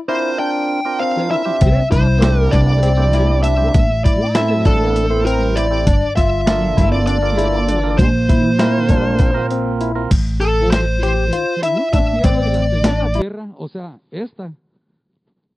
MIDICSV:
0, 0, Header, 1, 6, 480
1, 0, Start_track
1, 0, Tempo, 607903
1, 1268, Time_signature, 7, 3, 24, 8
1, 10438, End_track
2, 0, Start_track
2, 0, Title_t, "Lead electric guitar"
2, 0, Program_c, 0, 29
2, 70, Note_on_c, 0, 72, 89
2, 292, Note_off_c, 0, 72, 0
2, 310, Note_on_c, 0, 79, 95
2, 786, Note_on_c, 0, 77, 89
2, 803, Note_off_c, 0, 79, 0
2, 1030, Note_off_c, 0, 77, 0
2, 1033, Note_on_c, 0, 76, 90
2, 1479, Note_off_c, 0, 76, 0
2, 1514, Note_on_c, 0, 72, 94
2, 1893, Note_off_c, 0, 72, 0
2, 1893, Note_on_c, 0, 70, 94
2, 1985, Note_on_c, 0, 74, 96
2, 2005, Note_off_c, 0, 70, 0
2, 2703, Note_off_c, 0, 74, 0
2, 2706, Note_on_c, 0, 76, 86
2, 3189, Note_off_c, 0, 76, 0
2, 3192, Note_on_c, 0, 74, 87
2, 3437, Note_off_c, 0, 74, 0
2, 3441, Note_on_c, 0, 76, 90
2, 3658, Note_off_c, 0, 76, 0
2, 3680, Note_on_c, 0, 69, 85
2, 4148, Note_off_c, 0, 69, 0
2, 4151, Note_on_c, 0, 70, 79
2, 4387, Note_on_c, 0, 74, 91
2, 4396, Note_off_c, 0, 70, 0
2, 4835, Note_off_c, 0, 74, 0
2, 4862, Note_on_c, 0, 76, 96
2, 5432, Note_off_c, 0, 76, 0
2, 5464, Note_on_c, 0, 74, 83
2, 5570, Note_off_c, 0, 74, 0
2, 5579, Note_on_c, 0, 74, 82
2, 6299, Note_on_c, 0, 72, 80
2, 6323, Note_off_c, 0, 74, 0
2, 7469, Note_off_c, 0, 72, 0
2, 8215, Note_on_c, 0, 69, 78
2, 8454, Note_off_c, 0, 69, 0
2, 8457, Note_on_c, 0, 72, 83
2, 8702, Note_off_c, 0, 72, 0
2, 8712, Note_on_c, 0, 72, 85
2, 9156, Note_off_c, 0, 72, 0
2, 9184, Note_on_c, 0, 76, 91
2, 9412, Note_off_c, 0, 76, 0
2, 9421, Note_on_c, 0, 76, 93
2, 9646, Note_off_c, 0, 76, 0
2, 9674, Note_on_c, 0, 74, 95
2, 10438, Note_off_c, 0, 74, 0
2, 10438, End_track
3, 0, Start_track
3, 0, Title_t, "Tine electric piano"
3, 0, Program_c, 1, 4
3, 73, Note_on_c, 1, 64, 77
3, 235, Note_off_c, 1, 64, 0
3, 313, Note_on_c, 1, 62, 73
3, 639, Note_off_c, 1, 62, 0
3, 791, Note_on_c, 1, 60, 73
3, 954, Note_off_c, 1, 60, 0
3, 1033, Note_on_c, 1, 64, 65
3, 1195, Note_off_c, 1, 64, 0
3, 1274, Note_on_c, 1, 60, 81
3, 1436, Note_off_c, 1, 60, 0
3, 1512, Note_on_c, 1, 64, 69
3, 1838, Note_off_c, 1, 64, 0
3, 1993, Note_on_c, 1, 62, 72
3, 2155, Note_off_c, 1, 62, 0
3, 2233, Note_on_c, 1, 60, 82
3, 2395, Note_off_c, 1, 60, 0
3, 2476, Note_on_c, 1, 64, 77
3, 2637, Note_off_c, 1, 64, 0
3, 2713, Note_on_c, 1, 62, 71
3, 3038, Note_off_c, 1, 62, 0
3, 3197, Note_on_c, 1, 64, 70
3, 3357, Note_off_c, 1, 64, 0
3, 3435, Note_on_c, 1, 64, 84
3, 3596, Note_off_c, 1, 64, 0
3, 3677, Note_on_c, 1, 62, 75
3, 4001, Note_off_c, 1, 62, 0
3, 4157, Note_on_c, 1, 60, 76
3, 4317, Note_off_c, 1, 60, 0
3, 4396, Note_on_c, 1, 64, 72
3, 4557, Note_off_c, 1, 64, 0
3, 4631, Note_on_c, 1, 62, 81
3, 4793, Note_off_c, 1, 62, 0
3, 4871, Note_on_c, 1, 65, 73
3, 5196, Note_off_c, 1, 65, 0
3, 5346, Note_on_c, 1, 64, 78
3, 5509, Note_off_c, 1, 64, 0
3, 5588, Note_on_c, 1, 62, 82
3, 5750, Note_off_c, 1, 62, 0
3, 5825, Note_on_c, 1, 64, 78
3, 5988, Note_off_c, 1, 64, 0
3, 6066, Note_on_c, 1, 62, 68
3, 6393, Note_off_c, 1, 62, 0
3, 6548, Note_on_c, 1, 64, 71
3, 6710, Note_off_c, 1, 64, 0
3, 6782, Note_on_c, 1, 64, 78
3, 6946, Note_off_c, 1, 64, 0
3, 7027, Note_on_c, 1, 62, 75
3, 7353, Note_off_c, 1, 62, 0
3, 7511, Note_on_c, 1, 60, 73
3, 7672, Note_off_c, 1, 60, 0
3, 7747, Note_on_c, 1, 64, 68
3, 7909, Note_off_c, 1, 64, 0
3, 8228, Note_on_c, 1, 69, 65
3, 8554, Note_off_c, 1, 69, 0
3, 8710, Note_on_c, 1, 67, 71
3, 8871, Note_off_c, 1, 67, 0
3, 8945, Note_on_c, 1, 65, 74
3, 9108, Note_off_c, 1, 65, 0
3, 9184, Note_on_c, 1, 64, 67
3, 9348, Note_off_c, 1, 64, 0
3, 9426, Note_on_c, 1, 62, 68
3, 9589, Note_off_c, 1, 62, 0
3, 9664, Note_on_c, 1, 60, 81
3, 9991, Note_off_c, 1, 60, 0
3, 10148, Note_on_c, 1, 62, 78
3, 10310, Note_off_c, 1, 62, 0
3, 10386, Note_on_c, 1, 64, 73
3, 10438, Note_off_c, 1, 64, 0
3, 10438, End_track
4, 0, Start_track
4, 0, Title_t, "Tonewheel organ"
4, 0, Program_c, 2, 16
4, 65, Note_on_c, 2, 60, 73
4, 66, Note_on_c, 2, 62, 68
4, 67, Note_on_c, 2, 70, 79
4, 68, Note_on_c, 2, 65, 67
4, 634, Note_off_c, 2, 60, 0
4, 635, Note_off_c, 2, 62, 0
4, 636, Note_off_c, 2, 65, 0
4, 636, Note_off_c, 2, 70, 0
4, 671, Note_on_c, 2, 65, 61
4, 673, Note_on_c, 2, 62, 63
4, 675, Note_on_c, 2, 60, 66
4, 680, Note_on_c, 2, 70, 78
4, 1124, Note_off_c, 2, 65, 0
4, 1125, Note_off_c, 2, 62, 0
4, 1126, Note_off_c, 2, 60, 0
4, 1128, Note_off_c, 2, 70, 0
4, 1147, Note_on_c, 2, 60, 60
4, 1148, Note_on_c, 2, 67, 72
4, 1150, Note_on_c, 2, 62, 57
4, 1150, Note_on_c, 2, 65, 56
4, 1267, Note_off_c, 2, 60, 0
4, 1268, Note_off_c, 2, 67, 0
4, 1269, Note_off_c, 2, 62, 0
4, 1269, Note_off_c, 2, 65, 0
4, 1743, Note_on_c, 2, 60, 72
4, 1743, Note_on_c, 2, 64, 65
4, 1745, Note_on_c, 2, 67, 79
4, 1747, Note_on_c, 2, 62, 66
4, 2313, Note_off_c, 2, 60, 0
4, 2314, Note_off_c, 2, 64, 0
4, 2315, Note_off_c, 2, 62, 0
4, 2315, Note_off_c, 2, 67, 0
4, 2346, Note_on_c, 2, 62, 66
4, 2347, Note_on_c, 2, 60, 70
4, 2349, Note_on_c, 2, 64, 65
4, 2349, Note_on_c, 2, 67, 83
4, 2801, Note_off_c, 2, 60, 0
4, 2801, Note_off_c, 2, 62, 0
4, 2803, Note_off_c, 2, 64, 0
4, 2803, Note_off_c, 2, 67, 0
4, 2818, Note_on_c, 2, 60, 66
4, 2821, Note_on_c, 2, 64, 63
4, 2821, Note_on_c, 2, 67, 75
4, 2823, Note_on_c, 2, 62, 59
4, 2943, Note_off_c, 2, 60, 0
4, 2944, Note_off_c, 2, 64, 0
4, 2944, Note_off_c, 2, 67, 0
4, 2945, Note_off_c, 2, 62, 0
4, 3432, Note_on_c, 2, 64, 70
4, 3433, Note_on_c, 2, 57, 72
4, 3433, Note_on_c, 2, 69, 80
4, 3434, Note_on_c, 2, 60, 65
4, 3997, Note_off_c, 2, 64, 0
4, 3998, Note_off_c, 2, 57, 0
4, 3998, Note_off_c, 2, 60, 0
4, 3998, Note_off_c, 2, 69, 0
4, 4027, Note_on_c, 2, 52, 76
4, 4027, Note_on_c, 2, 60, 65
4, 4029, Note_on_c, 2, 64, 65
4, 4030, Note_on_c, 2, 72, 81
4, 4481, Note_off_c, 2, 52, 0
4, 4481, Note_off_c, 2, 60, 0
4, 4482, Note_off_c, 2, 64, 0
4, 4482, Note_off_c, 2, 72, 0
4, 4506, Note_on_c, 2, 60, 60
4, 4507, Note_on_c, 2, 64, 63
4, 4510, Note_on_c, 2, 57, 68
4, 4512, Note_on_c, 2, 67, 75
4, 4626, Note_off_c, 2, 60, 0
4, 4627, Note_off_c, 2, 64, 0
4, 4628, Note_off_c, 2, 57, 0
4, 4629, Note_off_c, 2, 67, 0
4, 5105, Note_on_c, 2, 62, 64
4, 5105, Note_on_c, 2, 69, 81
4, 5106, Note_on_c, 2, 58, 70
4, 5107, Note_on_c, 2, 65, 66
4, 5673, Note_off_c, 2, 58, 0
4, 5673, Note_off_c, 2, 62, 0
4, 5673, Note_off_c, 2, 69, 0
4, 5674, Note_off_c, 2, 65, 0
4, 5704, Note_on_c, 2, 65, 67
4, 5705, Note_on_c, 2, 58, 75
4, 5705, Note_on_c, 2, 62, 68
4, 5705, Note_on_c, 2, 69, 86
4, 6158, Note_off_c, 2, 65, 0
4, 6159, Note_off_c, 2, 58, 0
4, 6159, Note_off_c, 2, 62, 0
4, 6159, Note_off_c, 2, 69, 0
4, 6185, Note_on_c, 2, 58, 68
4, 6187, Note_on_c, 2, 62, 60
4, 6188, Note_on_c, 2, 69, 70
4, 6189, Note_on_c, 2, 65, 59
4, 6305, Note_off_c, 2, 58, 0
4, 6306, Note_off_c, 2, 62, 0
4, 6306, Note_off_c, 2, 69, 0
4, 6307, Note_off_c, 2, 65, 0
4, 6780, Note_on_c, 2, 60, 71
4, 6782, Note_on_c, 2, 58, 73
4, 6782, Note_on_c, 2, 65, 66
4, 6782, Note_on_c, 2, 70, 81
4, 7349, Note_off_c, 2, 60, 0
4, 7350, Note_off_c, 2, 58, 0
4, 7351, Note_off_c, 2, 65, 0
4, 7351, Note_off_c, 2, 70, 0
4, 7377, Note_on_c, 2, 60, 80
4, 7377, Note_on_c, 2, 70, 101
4, 7378, Note_on_c, 2, 58, 90
4, 7381, Note_on_c, 2, 65, 80
4, 7834, Note_off_c, 2, 70, 0
4, 7835, Note_off_c, 2, 58, 0
4, 7835, Note_off_c, 2, 60, 0
4, 7836, Note_off_c, 2, 65, 0
4, 7859, Note_on_c, 2, 58, 80
4, 7860, Note_on_c, 2, 70, 82
4, 7861, Note_on_c, 2, 65, 71
4, 7862, Note_on_c, 2, 60, 69
4, 7981, Note_off_c, 2, 58, 0
4, 7982, Note_off_c, 2, 65, 0
4, 7982, Note_off_c, 2, 70, 0
4, 7983, Note_off_c, 2, 60, 0
4, 10438, End_track
5, 0, Start_track
5, 0, Title_t, "Upright bass"
5, 0, Program_c, 3, 32
5, 1276, Note_on_c, 3, 36, 86
5, 1381, Note_off_c, 3, 36, 0
5, 1515, Note_on_c, 3, 36, 90
5, 1960, Note_off_c, 3, 36, 0
5, 1998, Note_on_c, 3, 36, 79
5, 2921, Note_off_c, 3, 36, 0
5, 2960, Note_on_c, 3, 33, 92
5, 3171, Note_off_c, 3, 33, 0
5, 3202, Note_on_c, 3, 45, 91
5, 3643, Note_off_c, 3, 45, 0
5, 3676, Note_on_c, 3, 33, 80
5, 4599, Note_off_c, 3, 33, 0
5, 4635, Note_on_c, 3, 31, 93
5, 4739, Note_off_c, 3, 31, 0
5, 4876, Note_on_c, 3, 31, 91
5, 5319, Note_off_c, 3, 31, 0
5, 5352, Note_on_c, 3, 31, 82
5, 6276, Note_off_c, 3, 31, 0
5, 6307, Note_on_c, 3, 34, 102
5, 6523, Note_off_c, 3, 34, 0
5, 6549, Note_on_c, 3, 46, 93
5, 6994, Note_off_c, 3, 46, 0
5, 7024, Note_on_c, 3, 34, 87
5, 7952, Note_off_c, 3, 34, 0
5, 7988, Note_on_c, 3, 33, 82
5, 8914, Note_off_c, 3, 33, 0
5, 9426, Note_on_c, 3, 33, 71
5, 9641, Note_off_c, 3, 33, 0
5, 9668, Note_on_c, 3, 33, 91
5, 10438, Note_off_c, 3, 33, 0
5, 10438, End_track
6, 0, Start_track
6, 0, Title_t, "Drums"
6, 1270, Note_on_c, 9, 42, 78
6, 1275, Note_on_c, 9, 36, 97
6, 1349, Note_off_c, 9, 42, 0
6, 1354, Note_off_c, 9, 36, 0
6, 1516, Note_on_c, 9, 36, 67
6, 1517, Note_on_c, 9, 38, 31
6, 1517, Note_on_c, 9, 42, 53
6, 1595, Note_off_c, 9, 36, 0
6, 1595, Note_off_c, 9, 38, 0
6, 1595, Note_off_c, 9, 42, 0
6, 1755, Note_on_c, 9, 38, 101
6, 1755, Note_on_c, 9, 42, 73
6, 1834, Note_off_c, 9, 38, 0
6, 1834, Note_off_c, 9, 42, 0
6, 1994, Note_on_c, 9, 38, 32
6, 1994, Note_on_c, 9, 42, 55
6, 1996, Note_on_c, 9, 36, 71
6, 2073, Note_off_c, 9, 38, 0
6, 2073, Note_off_c, 9, 42, 0
6, 2075, Note_off_c, 9, 36, 0
6, 2233, Note_on_c, 9, 42, 70
6, 2312, Note_off_c, 9, 42, 0
6, 2473, Note_on_c, 9, 38, 33
6, 2473, Note_on_c, 9, 42, 54
6, 2552, Note_off_c, 9, 38, 0
6, 2552, Note_off_c, 9, 42, 0
6, 2714, Note_on_c, 9, 42, 60
6, 2792, Note_off_c, 9, 42, 0
6, 2955, Note_on_c, 9, 42, 78
6, 2957, Note_on_c, 9, 36, 106
6, 3034, Note_off_c, 9, 42, 0
6, 3036, Note_off_c, 9, 36, 0
6, 3199, Note_on_c, 9, 36, 65
6, 3202, Note_on_c, 9, 42, 58
6, 3278, Note_off_c, 9, 36, 0
6, 3281, Note_off_c, 9, 42, 0
6, 3434, Note_on_c, 9, 38, 104
6, 3434, Note_on_c, 9, 42, 81
6, 3513, Note_off_c, 9, 38, 0
6, 3513, Note_off_c, 9, 42, 0
6, 3673, Note_on_c, 9, 38, 33
6, 3673, Note_on_c, 9, 42, 59
6, 3676, Note_on_c, 9, 36, 75
6, 3752, Note_off_c, 9, 38, 0
6, 3752, Note_off_c, 9, 42, 0
6, 3754, Note_off_c, 9, 36, 0
6, 3916, Note_on_c, 9, 42, 76
6, 3995, Note_off_c, 9, 42, 0
6, 4161, Note_on_c, 9, 42, 62
6, 4240, Note_off_c, 9, 42, 0
6, 4397, Note_on_c, 9, 42, 58
6, 4476, Note_off_c, 9, 42, 0
6, 4634, Note_on_c, 9, 36, 104
6, 4635, Note_on_c, 9, 42, 81
6, 4712, Note_off_c, 9, 36, 0
6, 4714, Note_off_c, 9, 42, 0
6, 4872, Note_on_c, 9, 36, 65
6, 4874, Note_on_c, 9, 38, 33
6, 4874, Note_on_c, 9, 42, 59
6, 4951, Note_off_c, 9, 36, 0
6, 4953, Note_off_c, 9, 38, 0
6, 4953, Note_off_c, 9, 42, 0
6, 5111, Note_on_c, 9, 38, 105
6, 5111, Note_on_c, 9, 42, 81
6, 5190, Note_off_c, 9, 38, 0
6, 5190, Note_off_c, 9, 42, 0
6, 5350, Note_on_c, 9, 36, 75
6, 5353, Note_on_c, 9, 38, 34
6, 5353, Note_on_c, 9, 42, 55
6, 5429, Note_off_c, 9, 36, 0
6, 5432, Note_off_c, 9, 38, 0
6, 5432, Note_off_c, 9, 42, 0
6, 5585, Note_on_c, 9, 42, 77
6, 5664, Note_off_c, 9, 42, 0
6, 5832, Note_on_c, 9, 42, 56
6, 5911, Note_off_c, 9, 42, 0
6, 6068, Note_on_c, 9, 42, 60
6, 6147, Note_off_c, 9, 42, 0
6, 6306, Note_on_c, 9, 36, 106
6, 6309, Note_on_c, 9, 42, 75
6, 6385, Note_off_c, 9, 36, 0
6, 6388, Note_off_c, 9, 42, 0
6, 6545, Note_on_c, 9, 36, 68
6, 6549, Note_on_c, 9, 42, 55
6, 6624, Note_off_c, 9, 36, 0
6, 6628, Note_off_c, 9, 42, 0
6, 6786, Note_on_c, 9, 38, 101
6, 6786, Note_on_c, 9, 42, 73
6, 6864, Note_off_c, 9, 38, 0
6, 6864, Note_off_c, 9, 42, 0
6, 7017, Note_on_c, 9, 42, 55
6, 7020, Note_on_c, 9, 36, 76
6, 7096, Note_off_c, 9, 42, 0
6, 7099, Note_off_c, 9, 36, 0
6, 7253, Note_on_c, 9, 42, 72
6, 7261, Note_on_c, 9, 36, 102
6, 7332, Note_off_c, 9, 42, 0
6, 7340, Note_off_c, 9, 36, 0
6, 7505, Note_on_c, 9, 42, 59
6, 7584, Note_off_c, 9, 42, 0
6, 7743, Note_on_c, 9, 42, 59
6, 7822, Note_off_c, 9, 42, 0
6, 7983, Note_on_c, 9, 42, 81
6, 7983, Note_on_c, 9, 49, 91
6, 7984, Note_on_c, 9, 36, 101
6, 8062, Note_off_c, 9, 42, 0
6, 8062, Note_off_c, 9, 49, 0
6, 8063, Note_off_c, 9, 36, 0
6, 8224, Note_on_c, 9, 42, 55
6, 8303, Note_off_c, 9, 42, 0
6, 8468, Note_on_c, 9, 38, 101
6, 8468, Note_on_c, 9, 42, 78
6, 8547, Note_off_c, 9, 38, 0
6, 8547, Note_off_c, 9, 42, 0
6, 8710, Note_on_c, 9, 42, 54
6, 8789, Note_off_c, 9, 42, 0
6, 8943, Note_on_c, 9, 42, 74
6, 9022, Note_off_c, 9, 42, 0
6, 9183, Note_on_c, 9, 42, 55
6, 9262, Note_off_c, 9, 42, 0
6, 9423, Note_on_c, 9, 36, 62
6, 9423, Note_on_c, 9, 42, 55
6, 9502, Note_off_c, 9, 36, 0
6, 9502, Note_off_c, 9, 42, 0
6, 9662, Note_on_c, 9, 42, 75
6, 9664, Note_on_c, 9, 36, 97
6, 9741, Note_off_c, 9, 42, 0
6, 9743, Note_off_c, 9, 36, 0
6, 9902, Note_on_c, 9, 42, 55
6, 9981, Note_off_c, 9, 42, 0
6, 10139, Note_on_c, 9, 38, 96
6, 10139, Note_on_c, 9, 42, 69
6, 10218, Note_off_c, 9, 38, 0
6, 10218, Note_off_c, 9, 42, 0
6, 10375, Note_on_c, 9, 42, 52
6, 10438, Note_off_c, 9, 42, 0
6, 10438, End_track
0, 0, End_of_file